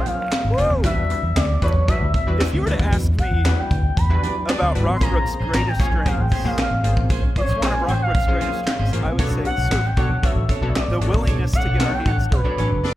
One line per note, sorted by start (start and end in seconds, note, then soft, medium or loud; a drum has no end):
0.00 0.23 A#3 medium
0.00 0.23 C#4 medium
0.00 0.23 F4 medium
0.00 0.23 G#4 medium
0.00 0.23 C5 medium
0.06 0.58 F5 loud
0.06 closed hi-hat medium
0.06 muted conga medium
0.06 low conga medium
0.32 snare loud
0.32 clap medium
0.32 closed hi-hat medium
0.32 high conga medium
0.45 0.54 G#1 medium
0.45 high conga medium
0.57 0.67 F1 medium
0.57 0.70 A#3 medium
0.57 0.70 C#4 medium
0.57 0.70 F4 medium
0.57 0.70 G#4 medium
0.57 0.70 C5 medium
0.57 closed hi-hat medium
0.71 0.85 D#1 loud
0.71 high conga medium
0.83 1.03 E2 loud
0.83 1.20 G3 medium
0.83 1.20 D4 medium
0.83 1.21 E4 medium
0.83 1.21 F#4 medium
0.83 1.21 B4 loud
0.83 1.38 E5 loud
0.83 kick loud
0.83 closed hi-hat loud
0.83 muted conga medium
1.10 closed hi-hat medium
1.10 muted conga medium
1.23 1.33 E2 loud
1.36 1.55 D2 loud
1.36 1.64 D5 loud
1.36 snare loud
1.36 clap loud
1.36 closed hi-hat loud
1.36 high conga medium
1.62 1.81 E2 medium
1.62 1.74 G3 medium
1.62 1.74 D4 medium
1.62 1.74 E4 medium
1.62 1.74 F#4 medium
1.62 1.75 B4 loud
1.62 1.88 C#5 loud
1.62 kick loud
1.62 closed hi-hat medium
1.74 low conga medium
1.88 2.06 G3 medium
1.88 2.06 D4 medium
1.88 2.06 E4 medium
1.88 2.06 F#4 medium
1.88 2.07 B4 medium
1.88 2.13 E5 loud
1.88 kick loud
1.88 closed hi-hat medium
2.01 2.11 D2 loud
2.14 2.63 E5 loud
2.14 kick loud
2.14 closed hi-hat medium
2.14 muted conga medium
2.27 2.37 E2 medium
2.27 2.45 G3 medium
2.27 2.45 D4 medium
2.27 2.46 E4 medium
2.27 2.46 F#4 medium
2.27 2.46 B4 medium
2.40 snare loud
2.40 clap medium
2.40 closed hi-hat medium
2.40 high conga medium
2.53 2.63 D2 loud
2.53 high conga medium
2.66 2.76 D2 loud
2.66 3.03 G3 medium
2.66 3.03 D4 medium
2.66 3.03 E4 medium
2.66 3.03 F#4 medium
2.66 3.03 B4 medium
2.66 closed hi-hat medium
2.79 2.89 D#2 loud
2.79 kick loud
2.79 high conga medium
2.92 3.12 E2 loud
2.92 kick loud
2.92 closed hi-hat loud
2.92 muted conga medium
3.19 3.60 F#5 medium
3.19 kick medium
3.19 closed hi-hat medium
3.19 muted conga medium
3.32 3.51 E2 loud
3.44 3.75 G3 medium
3.44 3.75 D4 medium
3.44 3.75 E4 medium
3.44 3.75 F#4 medium
3.44 3.75 B4 medium
3.44 snare loud
3.44 clap medium
3.44 closed hi-hat medium
3.44 high conga medium
3.59 3.99 G5 loud
3.71 3.90 D2 medium
3.71 kick loud
3.71 closed hi-hat medium
3.97 4.16 E2 loud
3.97 4.50 B5 loud
3.97 kick loud
3.97 closed hi-hat medium
3.97 muted conga soft
4.10 4.40 G3 medium
4.10 4.40 D4 medium
4.10 4.40 E4 medium
4.10 4.41 F#4 medium
4.10 4.41 B4 medium
4.23 4.34 D4 medium
4.23 4.34 G4 medium
4.23 4.34 B4 medium
4.23 4.34 D5 medium
4.23 closed hi-hat medium
4.23 muted conga medium
4.23 low conga medium
4.49 4.86 D4 loud
4.49 4.86 G4 loud
4.49 4.86 B4 loud
4.49 4.86 D5 loud
4.49 snare loud
4.49 clap medium
4.49 closed hi-hat medium
4.49 high conga medium
4.62 4.71 D2 loud
4.62 high conga medium
4.75 4.85 G#1 medium
4.75 4.87 G3 medium
4.75 4.87 D4 medium
4.75 4.87 E4 medium
4.75 4.87 F#4 medium
4.75 4.88 B4 medium
4.75 closed hi-hat medium
4.88 4.98 A1 medium
4.88 high conga medium
4.95 5.04 C6 medium
5.01 5.20 A#1 loud
5.01 5.38 A#3 medium
5.01 5.21 C#4 medium
5.01 5.38 C#4 medium
5.01 5.38 F4 medium
5.01 5.38 G#4 medium
5.01 5.14 G#4 medium
5.01 5.38 C5 medium
5.01 5.12 C5 medium
5.01 5.54 A#5 loud
5.01 kick loud
5.01 closed hi-hat loud
5.01 muted conga medium
5.14 muted clean electric guitar stroke medium
5.27 muted clean electric guitar stroke soft
5.27 closed hi-hat medium
5.27 muted conga medium
5.40 5.50 A#1 medium
5.40 5.52 C#4 medium
5.40 5.53 G#4 medium
5.40 5.53 C5 medium
5.53 5.73 A1 loud
5.53 5.69 A#5 loud
5.53 muted clean electric guitar stroke soft
5.53 snare loud
5.53 clap loud
5.53 closed hi-hat loud
5.53 high conga medium
5.66 5.82 G5 loud
5.66 muted clean electric guitar stroke soft
5.79 5.99 A#1 medium
5.79 5.91 A#3 medium
5.79 5.99 C#4 medium
5.79 5.92 C#4 medium
5.79 5.92 F4 medium
5.79 5.92 G#4 medium
5.79 5.91 C5 loud
5.79 5.92 C#5 loud
5.79 6.09 G#5 loud
5.79 kick loud
5.79 closed hi-hat medium
5.92 muted clean electric guitar stroke medium
5.92 low conga medium
6.05 6.24 A#3 medium
6.05 6.24 C#4 medium
6.05 6.24 F4 medium
6.05 6.24 G#4 medium
6.05 6.24 C5 medium
6.05 6.22 F5 medium
6.05 kick loud
6.05 closed hi-hat medium
6.05 muted conga soft
6.18 6.28 A1 medium
6.18 6.48 G5 medium
6.18 muted clean electric guitar stroke soft
6.31 6.51 C#4 medium
6.31 6.45 G#4 loud
6.31 6.44 C5 medium
6.31 kick loud
6.31 closed hi-hat medium
6.31 muted conga medium
6.45 6.54 A#1 medium
6.45 6.63 A#3 medium
6.45 6.63 C#4 medium
6.45 6.63 F4 medium
6.45 6.63 G#4 medium
6.45 6.63 C5 loud
6.45 6.59 F5 medium
6.45 muted clean electric guitar stroke medium
6.58 6.95 F5 medium
6.58 snare loud
6.58 clap medium
6.58 closed hi-hat medium
6.58 high conga medium
6.71 6.80 A1 medium
6.71 muted clean electric guitar stroke medium
6.71 high conga medium
6.84 6.93 G#1 medium
6.84 7.20 A#3 medium
6.84 7.20 C#4 medium
6.84 7.20 F4 medium
6.84 7.21 G#4 medium
6.84 7.21 C5 medium
6.84 closed hi-hat medium
6.97 7.06 A1 loud
6.97 muted clean electric guitar stroke medium
6.97 kick medium
6.97 high conga medium
7.09 7.29 A#1 loud
7.09 7.30 C#4 medium
7.09 7.23 G#4 medium
7.09 7.22 C5 loud
7.09 kick loud
7.09 closed hi-hat loud
7.09 muted conga medium
7.23 muted clean electric guitar stroke medium
7.36 7.49 C#4 medium
7.36 7.49 G#4 medium
7.36 7.48 C5 medium
7.36 7.65 C#5 medium
7.36 kick medium
7.36 closed hi-hat medium
7.36 muted conga medium
7.49 7.68 A#1 loud
7.49 7.65 C#4 medium
7.49 7.65 G#4 medium
7.49 7.65 C5 medium
7.62 7.93 A#3 medium
7.62 7.93 C#4 medium
7.62 7.93 F4 medium
7.62 7.93 G#4 medium
7.62 7.93 C5 medium
7.62 7.90 G#5 loud
7.62 snare loud
7.62 clap medium
7.62 closed hi-hat medium
7.62 high conga medium
7.75 muted clean electric guitar stroke medium
7.88 8.07 A1 medium
7.88 8.08 C#4 medium
7.88 8.01 G#4 medium
7.88 8.00 C5 medium
7.88 8.02 G5 loud
7.88 closed hi-hat medium
8.01 8.89 F5 loud
8.01 muted clean electric guitar stroke medium
8.14 8.34 A#1 loud
8.14 muted clean electric guitar stroke soft
8.14 kick loud
8.14 closed hi-hat medium
8.27 8.58 A#3 medium
8.27 8.58 C#4 medium
8.27 8.39 C#4 soft
8.27 8.58 F4 medium
8.27 8.40 G#4 medium
8.27 8.58 G#4 medium
8.27 8.58 C5 loud
8.27 8.41 C#5 medium
8.40 8.60 C#4 medium
8.40 8.53 G#4 medium
8.40 8.52 C5 loud
8.40 closed hi-hat medium
8.40 muted conga soft
8.40 low conga medium
8.53 muted clean electric guitar stroke soft
8.66 muted clean electric guitar stroke medium
8.66 snare loud
8.66 clap medium
8.66 closed hi-hat medium
8.66 high conga medium
8.79 8.89 G#1 medium
8.79 8.91 C#4 medium
8.79 8.92 G#4 medium
8.79 8.93 C5 medium
8.79 high conga medium
8.92 9.02 A1 loud
8.92 9.05 A#3 medium
8.92 9.05 C#4 medium
8.92 9.05 F4 medium
8.92 9.05 G#4 medium
8.92 9.05 C5 medium
8.92 muted clean electric guitar stroke soft
8.92 closed hi-hat medium
9.05 9.15 A#1 loud
9.05 muted clean electric guitar stroke medium
9.05 high conga medium
9.19 9.38 B1 loud
9.19 9.55 B3 loud
9.19 9.38 D4 medium
9.19 9.55 D4 loud
9.19 9.55 F#4 medium
9.19 9.55 A4 medium
9.19 9.32 A4 loud
9.19 9.56 C#5 loud
9.19 9.31 C#5 loud
9.19 kick loud
9.19 closed hi-hat loud
9.19 muted conga medium
9.32 muted clean electric guitar stroke medium
9.45 9.87 F#5 loud
9.45 muted clean electric guitar stroke medium
9.45 closed hi-hat medium
9.45 muted conga medium
9.57 9.67 B1 loud
9.57 9.70 D4 medium
9.57 9.70 A4 medium
9.57 9.71 C#5 medium
9.71 9.90 A1 loud
9.71 muted clean electric guitar stroke soft
9.71 snare loud
9.71 clap medium
9.71 closed hi-hat loud
9.71 high conga medium
9.83 10.00 G5 loud
9.83 muted clean electric guitar stroke medium
9.97 10.16 B1 loud
9.97 10.09 B3 medium
9.97 10.09 D4 medium
9.97 10.17 D4 medium
9.97 10.09 F#4 medium
9.97 10.09 A4 medium
9.97 10.10 A4 loud
9.97 10.09 C#5 loud
9.97 10.26 F#5 loud
9.97 kick loud
9.97 closed hi-hat medium
10.10 muted clean electric guitar stroke soft
10.10 low conga medium
10.23 10.41 B3 medium
10.23 10.41 D4 medium
10.23 10.41 F#4 medium
10.23 10.41 A4 medium
10.23 10.42 C#5 loud
10.23 10.69 E5 loud
10.23 kick loud
10.23 closed hi-hat medium
10.23 muted conga soft
10.36 10.46 A1 loud
10.36 muted clean electric guitar stroke soft
10.49 10.69 D4 medium
10.49 10.62 A4 medium
10.49 10.61 C#5 loud
10.49 kick loud
10.49 closed hi-hat medium
10.49 muted conga medium
10.62 10.72 B1 medium
10.62 10.80 B3 medium
10.62 10.80 D4 medium
10.62 10.81 F#4 medium
10.62 10.81 A4 medium
10.62 10.81 C#5 medium
10.62 muted clean electric guitar stroke soft
10.69 10.79 E5 medium
10.75 11.15 D5 medium
10.75 snare loud
10.75 clap medium
10.75 closed hi-hat medium
10.75 high conga medium
10.88 10.98 A1 loud
10.88 muted clean electric guitar stroke medium
10.88 high conga medium
11.01 11.11 A1 medium
11.01 11.38 B3 medium
11.01 11.38 D4 medium
11.01 11.38 F#4 medium
11.01 11.38 A4 medium
11.01 11.38 C#5 medium
11.01 closed hi-hat medium
11.14 11.24 A#1 loud
11.14 muted clean electric guitar stroke medium
11.14 kick loud
11.14 high conga medium
11.27 11.47 B1 loud
11.27 11.47 D4 medium
11.27 11.40 A4 medium
11.27 11.39 C#5 loud
11.27 kick loud
11.27 closed hi-hat loud
11.27 muted conga medium
11.40 muted clean electric guitar stroke medium
11.53 11.67 D4 medium
11.53 11.66 A4 medium
11.53 11.65 C#5 medium
11.53 11.95 F#5 loud
11.53 kick medium
11.53 closed hi-hat medium
11.53 muted conga medium
11.66 11.86 B1 loud
11.66 11.83 D4 medium
11.66 11.82 A4 medium
11.66 11.82 C#5 medium
11.79 12.10 B3 medium
11.79 12.10 D4 medium
11.79 12.10 F#4 medium
11.79 12.10 A4 medium
11.79 12.10 C#5 medium
11.79 snare loud
11.79 clap medium
11.79 closed hi-hat loud
11.79 high conga medium
11.93 12.08 G5 loud
11.93 muted clean electric guitar stroke soft
12.05 12.25 A1 medium
12.05 12.25 D4 medium
12.05 12.19 A4 medium
12.05 12.17 C#5 medium
12.05 12.34 F#5 loud
12.05 kick loud
12.05 closed hi-hat medium
12.19 muted clean electric guitar stroke medium
12.32 12.42 B1 loud
12.32 12.93 B4 loud
12.32 muted clean electric guitar stroke soft
12.32 kick loud
12.32 closed hi-hat medium
12.32 muted conga soft
12.44 12.75 B3 medium
12.44 12.75 D4 medium
12.44 12.56 D4 medium
12.44 12.75 F#4 medium
12.44 12.75 A4 medium
12.44 12.57 A4 medium
12.44 12.75 C#5 medium
12.44 12.59 D5 medium
12.57 12.67 A1 loud
12.57 12.69 C#4 medium
12.57 12.77 D4 medium
12.57 12.69 F#4 medium
12.57 12.69 A4 medium
12.57 12.70 A4 loud
12.57 12.69 C#5 medium
12.57 12.69 C#5 loud
12.57 closed hi-hat medium
12.57 muted conga medium
12.57 low conga medium
12.70 12.80 F#1 loud
12.70 muted clean electric guitar stroke soft
12.84 12.93 D4 loud
12.84 12.93 F#4 loud
12.84 12.93 A4 loud
12.84 12.93 D5 loud
12.84 snare medium
12.84 high conga medium